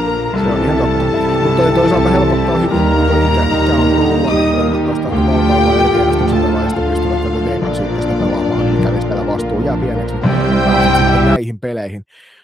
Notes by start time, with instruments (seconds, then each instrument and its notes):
Already playing: grand piano A#1 F2 D4 F4 A#4, double bass section A#1, cello section A#2, viola section D3 A#3, french horn section F3 D4, violin section D4 F4 A#5, clarinet A#4, flute A#5
0.07 grand piano A#4
0.32 grand piano C2, double bass section C2, cello section C3, french horn section G3 E4, viola section G3, violin section E4 A5, clarinet A4, flute A5
0.54 viola section E3, violin section C4 G4
0.61 grand piano E4
0.75 viola section G3, violin section E4
0.88 grand piano G2
0.94 viola section E3, violin section C4 G4
1.12 double bass section C2, cello section C3, viola section G3, violin section E4, grand piano E4
1.31 viola section E3, violin section C4 G4
1.40 grand piano G2
1.51 viola section G3, violin section E4
1.66 grand piano E4
1.71 viola section E3, violin section C4 G4
1.91 double bass section C2, cello section C3, viola section G3, violin section E4, grand piano G4
2.10 viola section E3, violin section C4 G4
2.18 grand piano C4
2.30 viola section G3, violin section E4
2.44 grand piano G4
2.52 viola section E3, violin section C4 G4
2.70 grand piano D#2, double bass section D#2, cello section D#2, viola section G3, french horn section D#4, violin section D#4 G4 A#5, clarinet A#4, flute A#5
2.90 viola section D#3 A#3, violin section A#3 A#4
2.98 grand piano D#4
3.11 viola section G3, violin section D#4 G4
3.25 grand piano A#2
3.30 viola section D#3 A#3, violin section A#3 A#4
3.49 cello section D#2, double bass section D#2, viola section G3, violin section D#4 G4, grand piano D#4
3.71 viola section D#3 A#3, violin section A#3 A#4
3.78 grand piano A#2
3.90 viola section G3, violin section D#4 G4
4.05 grand piano D#4
4.09 viola section D#3 A#3, violin section A#3 A#4
4.29 cello section D#2, double bass section D#2, viola section G3, violin section D#4 G4 D#6, grand piano G4, clarinet D#5, flute D#6
4.50 viola section D#3 A#3, violin section A#3 A#4
4.59 grand piano A#3
4.68 viola section G3, violin section D#4 G4
4.85 grand piano G4
4.90 viola section D#3 A#3, violin section A#3 A#4
5.09 cello section D2, grand piano D2, double bass section D2, viola section D3 A3, french horn section A3 F4, violin section F4 G5, clarinet G4, flute G5
5.30 viola section F3, violin section D4 A4
5.38 grand piano F4
5.50 viola section D3 A3, violin section F4
5.66 grand piano A2, violin section D4 A4
5.73 viola section F3
5.91 cello section D2, double bass section D2, viola section D3 A3, violin section F4, grand piano F4
6.12 viola section F3, violin section D4 A4
6.21 grand piano A2
6.32 viola section D3 A3, violin section F4 A5, clarinet A4, flute A5
6.48 grand piano F4
6.53 viola section F3, violin section D4 A4
6.74 cello section D2, double bass section D2, viola section D3 A3, french horn section A3 F4, violin section F4 F5, clarinet F4, grand piano A4, flute F5
6.96 viola section F3, violin section D4 A4
7.05 grand piano D4
7.17 viola section D3 A3, violin section F4
7.33 grand piano A4
7.38 viola section F3, violin section D4 A4
7.61 grand piano A#1, double bass section A#1, cello section A#2, viola section D3 A#3, french horn section A#3 F4, clarinet D4, violin section F4 D5, flute D5
7.83 viola section F3 D4, violin section D4 A#4
7.91 grand piano F4
8.06 viola section D3 A#3, violin section F4
8.20 grand piano F2
8.28 viola section F3 D4, violin section D4 A#4
8.50 double bass section A#1, cello section A#2, viola section D3 A#3, grand piano F4, violin section F4
8.72 viola section F3 D4, violin section D4 A#4
8.79 grand piano F2
8.95 viola section D3 A#3, violin section F4
9.10 grand piano F4
9.17 viola section F3 D4, violin section D4 A#4
9.37 double bass section A#1, cello section A#2, viola section D3 A#3, violin section F4, grand piano A#4
9.60 viola section F3 D4, violin section D4 A#4
9.67 grand piano D4
9.81 viola section D3 A#3, violin section F4
9.96 grand piano A#4
10.04 viola section F3 D4, violin section D4 A#4
10.23 grand piano C2, double bass section C2, timpani C3, french horn section G3 E4, cello section G3, violin section G3 G4 G5, clarinet G4, viola section C5, oboe G5, flute E6
10.46 violin section C4
10.51 grand piano E4
10.66 violin section E4
10.79 grand piano G2
10.86 violin section C4
11.07 violin section G3, grand piano E4, viola section E5
11.28 violin section C4